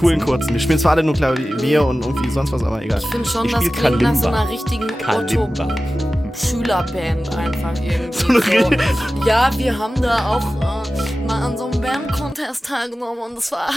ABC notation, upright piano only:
X:1
M:4/4
L:1/8
Q:"Swing 16ths" 1/4=136
K:C#m
V:1 name="Upright piano"
e4 d3 G- | G z4 B3- | B B3 F3 A- | A3 D2 B,3- |
B, A,3 B,3 D- | D C4 B,3- | B,2 z3 G,3 |]